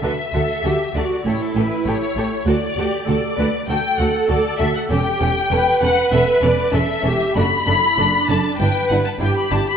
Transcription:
<<
  \new Staff \with { instrumentName = "Violin section" } { \time 4/4 \key d \major \tempo 4 = 98 e''4. d''8 cis''16 a'16 b'8 cis''4 | d''4 d''4 g''8 fis''8 d''8 e''16 fis''16 | g''4. fis''8 e''8 d''8 e''4 | b''4. a''8 g''8 fis''16 a''16 g''16 b''16 a''16 b''16 | }
  \new Staff \with { instrumentName = "Viola section" } { \time 4/4 \key d \major b'8 a'8 g'8 fis'8 e'2 | fis'8 g'8 a'8 b'8 a'2 | g'4 b'2 a'8 g'8 | fis'8 e'8 d'4 b'4 g'4 | }
  \new Staff \with { instrumentName = "Violin section" } { \time 4/4 \key d \major <fis' a'>8 <fis' a'>8 <fis' a'>8 <fis' a'>8 <g' a'>8 <g' a'>8 <g' a'>8 <g' a'>8 | <fis' a'>8 <fis' a'>8 <fis' a'>8 <fis' a'>8 <fis' a'>8 <fis' a'>8 <fis' a'>8 <fis' a'>8 | <cis' a'>8 <cis' a'>8 <cis' a'>8 <cis' a'>8 <cis' a'>8 <cis' a'>8 <cis' a'>8 <cis' a'>8 | <d' a'>8 <d' a'>8 <d' a'>8 <d' a'>8 <d' e'>8 <d' e'>8 <d' e'>8 <d' e'>8 | }
  \new Staff \with { instrumentName = "Cello section" } { \clef bass \time 4/4 \key d \major d8 d8 d8 d8 a,8 a,8 a,8 a,8 | d,8 d,8 d,8 d,8 d,8 d,8 d,8 d,8 | e,8 e,8 e,8 e,8 e,8 e,8 e,8 e,8 | fis,8 fis,8 fis,8 fis,8 g,8 g,8 g,8 g,8 | }
  \new Staff \with { instrumentName = "Double bass section" } { \clef bass \time 4/4 \key d \major d,8 d,8 d,8 d,8 a,,8 a,,8 a,,8 a,,8 | d,8 d,8 d,8 d,8 d,8 d,8 d,8 d,8 | e,,8 e,,8 e,,8 e,,8 e,,8 e,,8 e,,8 e,,8 | fis,,8 fis,,8 fis,,8 fis,,8 g,,8 g,,8 g,,8 g,,8 | }
>>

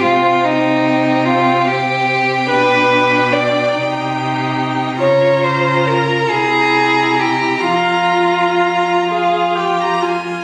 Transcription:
<<
  \new Staff \with { instrumentName = "Violin" } { \time 6/8 \key c \phrygian \tempo 4. = 47 g''2.~ | g''2. | bes''2.~ | bes''4. f''8 g''16 bes''16 aes''8 | }
  \new Staff \with { instrumentName = "Violin" } { \time 6/8 \key c \phrygian f'8 ees'4 f'8 g'4 | b'4 d''8 r4. | des''8 c''8 bes'8 aes'4 g'8 | f'2~ f'8 r8 | }
  \new Staff \with { instrumentName = "Viola" } { \time 6/8 \key c \phrygian c'2. | d'4. ees'4. | f'4. e'4. | f'4. aes'8 g'8 f'8 | }
  \new Staff \with { instrumentName = "Cello" } { \clef bass \time 6/8 \key c \phrygian c2. | b,4. c4. | des4. c4. | f,2~ f,8. r16 | }
>>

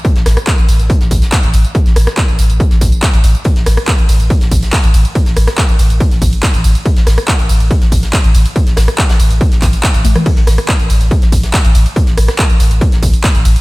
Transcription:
<<
  \new Staff \with { instrumentName = "Sub bass" } { \clef bass \time 4/4 \tempo 4 = 141 r16 a,,16 a,,16 r8 a,,16 a,,16 a,,16 r16 a,,16 a,,16 r8 a,,16 a,,16 r16 | r16 a,,16 a,,16 r8 a,,16 a,,16 a,,16 r16 a,,16 a,,16 r8 a,,16 a,,16 r16 | r16 a,,16 a,,16 r8 a,,16 a,,16 a,,16 r16 a,,16 a,,16 r8 a,,16 a,,16 r16 | r16 a,,16 a,,16 r8 a,,16 a,,16 a,,16 r16 a,,16 a,,16 r8 a,,16 a,,16 r16 |
r16 a,,16 a,,16 r8 a,,16 a,,16 a,,16 r16 a,,16 a,,16 r8 a,,16 a,,16 r16 | r16 a,,16 a,,16 r8 a,,16 a,,16 a,,16 r16 a,,16 a,,16 r8 a,,16 a,,16 r16 | r16 a,,16 a,,16 r8 a,,16 a,,16 a,,16 r16 a,,16 a,,16 r8 a,,16 a,,16 r16 | r16 a,,16 a,,16 r8 a,,16 a,,16 a,,16 r16 a,,16 a,,16 r8 a,,16 a,,16 r16 | }
  \new DrumStaff \with { instrumentName = "Drums" } \drummode { \time 4/4 <hh bd tamb>16 <hh sn>16 <hh hho ss sn tamb>16 <hh ss tamb>16 <hc hh bd sn tamb>16 <hh tamb>16 <hho tamb>16 <hh tamb>16 <hh bd tamb>16 <hh sn tamb>16 <hh hho bd tamb>16 <hh sn tamb>16 <hc hh bd sn tamb>16 <hh tamb>16 <hh hho tamb>16 <hh tamb>16 | <hh bd tamb>16 <hh sn tamb>16 <hh hho ss tamb>16 <hh ss sn tamb>16 <hc hh bd sn tamb>16 <hh tamb>16 <hh hho tamb>16 <hh tamb>16 <hh bd tamb>16 <hh sn tamb>16 <hh hho bd tamb>16 <hh tamb>16 <hc hh bd sn tamb>16 <hh tamb>16 <hh hho tamb>16 <hh tamb>16 | <hh bd cymr tamb>16 <hh cymr sn>16 <hh hho cymr ss sn tamb>16 <hh cymr ss tamb>16 <hc hh bd sn tamb>16 <hh cymr tamb>16 <hho cymr tamb>16 <hh cymr tamb>16 <hh bd cymr tamb>16 <hh cymr sn tamb>16 <hh hho bd cymr tamb>16 <hh cymr sn tamb>16 <hc hh bd cymr sn tamb>16 <hh cymr tamb>16 <hh hho cymr tamb>16 <hh cymr tamb>16 | <hh bd cymr tamb>16 <hh cymr sn tamb>16 <hh hho cymr ss tamb>16 <hh cymr ss sn tamb>16 <hc hh bd cymr sn tamb>16 <hh cymr tamb>16 <hh hho cymr tamb>16 <hh cymr tamb>16 <hh bd cymr tamb>16 <hh cymr sn tamb>16 <hh hho bd cymr tamb>16 <hh cymr tamb>16 <hc hh bd cymr sn tamb>16 <hh cymr tamb>16 <hh hho cymr tamb>16 <hh cymr tamb>16 |
<hh bd cymr tamb>16 <hh cymr sn>16 <hh hho cymr ss sn tamb>16 <hh cymr ss tamb>16 <hc hh bd cymr sn tamb>16 <hh cymr tamb>16 <hho cymr tamb>16 <hh cymr tamb>16 <hh bd cymr tamb>16 <hh cymr sn tamb>16 <hh hho bd cymr tamb>16 <hh cymr sn tamb>16 <hc hh bd cymr sn tamb>16 <hh cymr tamb>16 <hh hho cymr tamb>16 <hh cymr tamb>16 | <hh bd cymr tamb>16 <hh cymr sn tamb>16 <hh hho cymr ss sn tamb>16 <hh cymr ss tamb>16 <hc hh bd cymr tamb>16 <hh cymr sn tamb>16 <hho cymr tamb>16 <hh cymr tamb>16 <hh bd cymr tamb>16 <hh cymr sn tamb>16 <hc hh hho bd cymr tamb>16 <hh cymr tamb>16 <hc hh bd cymr tamb>16 <hh cymr tamb>16 <hh hho cymr tamb tommh>16 <hh cymr ss tamb toml>16 | <cymc hh bd cymr tamb>16 <hh cymr sn>16 <hh hho cymr ss sn tamb>16 <hh cymr ss tamb>16 <hc hh bd cymr sn tamb>16 <hh cymr tamb>16 <hho cymr tamb>16 <hh cymr tamb>16 <hh bd cymr tamb>16 <hh cymr sn tamb>16 <hh hho bd cymr tamb>16 <hh cymr sn tamb>16 <hc hh bd cymr sn tamb>16 <hh cymr tamb>16 <hh hho cymr tamb>16 <hh cymr tamb>16 | <hh bd cymr tamb>16 <hh cymr sn tamb>16 <hh hho cymr ss tamb>16 <hh cymr ss sn tamb>16 <hc hh bd cymr sn tamb>16 <hh cymr tamb>16 <hh hho cymr tamb>16 <hh cymr tamb>16 <hh bd cymr tamb>16 <hh cymr sn tamb>16 <hh hho bd cymr tamb>16 <hh cymr tamb>16 <hc hh bd cymr sn tamb>16 <hh cymr tamb>16 <hh hho cymr tamb>16 <hh cymr tamb>16 | }
>>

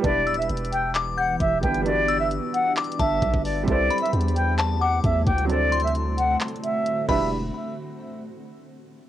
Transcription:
<<
  \new Staff \with { instrumentName = "Synth bell" } { \time 4/4 \key e \minor \tempo 4 = 132 r8 e'''4. d'''8 g'''8 r4 | r8 e'''4. d'''8 a''8 r4 | r8 b''4. a''8 d'''8 r4 | r8 c'''4. r4. b''8 |
r1 | }
  \new Staff \with { instrumentName = "Flute" } { \time 4/4 \key e \minor d''8. e''16 r8 g''8 r8 fis''8 e''8 g''8 | d''8. e''16 r8 fis''8 r8 e''4 d''8 | d''8. e''16 r8 g''8 r8 fis''8 e''8 g''8 | d''8. e''16 r8 fis''8 r8 e''4 e''8 |
r1 | }
  \new Staff \with { instrumentName = "Felt piano" } { \time 4/4 \key e \minor <g b d' e' b'>2.~ <g b d' e' b'>8 <g b d' e' b'>8 | <g b d' fis' b'>1 | <g c' e' a' c''>1 | <fis c' d' a' c''>2.~ <fis c' d' a' c''>8 <g d' e' b'>8 |
r1 | }
  \new Staff \with { instrumentName = "Ambient pad" } { \time 4/4 \key e \minor <e b d' g'>1 | <g fis' b'>1 | <c a e'>1 | <d c' fis'>2.~ <d c' fis'>8 r8 |
r1 | }
  \new Staff \with { instrumentName = "808-style bass" } { \clef bass \time 4/4 \key e \minor e,,8 d,,16 e,,16 e,,2 e,,8 g,,8~ | g,,4~ g,,16 r4 r16 g,,8 b,,16 g,,8. | c,8 r8 e,2 e,8 d,8~ | d,2 r4. e,,8~ |
e,,8 r2. r8 | }
  \new DrumStaff \with { instrumentName = "Drums" } \drummode { \time 4/4 \tuplet 3/2 { <hh bd>16 r16 r16 hh16 hh16 hh16 hh16 hh16 hh16 hh16 r16 r16 } <hc hh>4 <hh bd>8 <hh bd>16 hh16 | hh8 hh8 hh8 hh8 \tuplet 3/2 { <hc hh>16 hh16 hh16 <hh bd>16 r16 r16 } <hh bd>16 bd16 hho8 | \tuplet 3/2 { <hh bd>16 r16 r16 hh16 hh16 hh16 hh16 hh16 hh16 hh16 r16 r16 } <hc hh>4 <hh bd>8 <hh bd>16 hh16 | \tuplet 3/2 { hh16 r16 r16 hh16 hh16 hh16 } hh8 hh8 \tuplet 3/2 { <hc hh>16 hh16 hh16 hh16 r16 r16 } hh8 <cymc bd>8 |
r4 r4 r4 r4 | }
>>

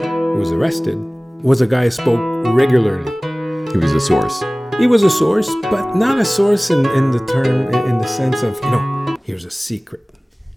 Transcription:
<<
  \new Staff \with { instrumentName = "Lute" } { \time 3/4 \key e \major \tempo 4 = 99 e'2 r4 | e'8. fis'16 gis'8. a'16 b'8. a'16 | gis'8 fis'8 gis'8 gis'8 fis'8. e'16 | fis'8. gis'16 a'8. b'16 cis''8. b'16 |
gis'8 fis'8 gis'8 gis'8 fis'8. e'16 | }
  \new Staff \with { instrumentName = "Lute" } { \clef bass \time 3/4 \key e \major << { <e gis b>2. | b2. | cis'2. | cis'2. |
b2. | } \\ { r2. | e4 cis4 dis4 | cis4 b,4 gis,4 | a,4 b,4 a,4 |
gis,4 a,4 cis4 | } >> }
>>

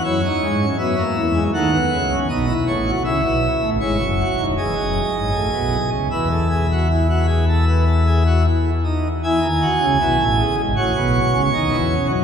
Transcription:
<<
  \new Staff \with { instrumentName = "Pipe organ" } { \time 4/4 \key b \dorian \tempo 4 = 79 << { cis''4 e''4 fis''4 dis''8 cis''8 | \key e \major e''4 cis''4 dis''2 | e''2.~ e''8 r8 | gis''2 cis''2 | } \\ { e'16 dis'8 cis'16 b16 ais8 gis16 a16 b8 cis'16 dis'16 e'8 fis'16 | e'4 e'8 fis'8 gis'2 | b'16 a'16 gis'16 fis'16 e'16 fis'16 gis'16 a'16 b'16 a'16 gis'16 fis'16 e'8 dis'8 | e'8 fis'8 e'8 gis'8 fis'4 dis'8 cis'8 | } >> }
  \new Staff \with { instrumentName = "Pipe organ" } { \clef bass \time 4/4 \key b \dorian <fis, fis>8 <gis, gis>8 <fis, fis>8 <e, e>8 <dis, dis>8 <cis, cis>8 <b,, b,>8 <a,, a,>8 | \key e \major <cis, cis>16 <b,, b,>8 <a,, a,>16 <gis,, gis,>16 <fis,, fis,>8 <dis,, dis,>16 <e,, e,>16 <fis,, fis,>8 <gis,, gis,>16 <a,, a,>16 <b,, b,>8 <cis, cis>16 | <e, e>2.~ <e, e>8 r8 | <e, e>16 <dis, dis>8 <cis, cis>16 <b,, b,>16 <a,, a,>8 <gis,, gis,>16 <a,, a,>16 <b,, b,>8 <cis, cis>16 <dis, dis>16 <e, e>8 <fis, fis>16 | }
>>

